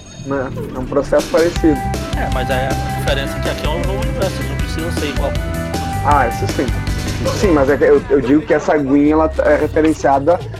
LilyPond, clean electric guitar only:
\new Staff \with { instrumentName = "Clean electric guitar" } { \time 4/4 \key c \major \tempo 4 = 158 r1 | g8 e'8 c'8 e'8 c'8 e'8 c'8 e'8 | g8 d'16 e'16 c'8 e'8 c'8 e'8 c'8 e'8 | b8 d'8 b8 d'8 b8 d'8 b8 g8 |
g8 d'8 b8 d'8 b8 c'16 d'16 b8 <g c' e' g'>8 | r1 | }